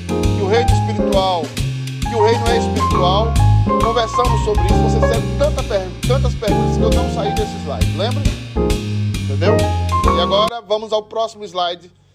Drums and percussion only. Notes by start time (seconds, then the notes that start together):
0.09 ride
0.23 ride
0.68 hi-hat pedal, ride
1.12 ride
1.43 snare
1.57 hi-hat pedal, ride
1.87 ride
2.02 ride
2.32 snare
2.46 hi-hat pedal, ride
2.76 snare, ride
2.90 ride
3.36 hi-hat pedal, ride
3.80 ride
4.25 snare, hi-hat pedal, ride
4.55 kick, ride
4.68 ride
5.13 hi-hat pedal, ride
5.44 ride
5.58 ride
6.03 hi-hat pedal, ride
6.48 ride
6.92 hi-hat pedal, ride
7.36 ride
7.81 hi-hat pedal, ride
8.11 ride
8.25 snare, ride
8.56 kick
8.70 hi-hat pedal, ride
9.14 ride
9.59 hi-hat pedal, ride
9.89 ride
10.03 ride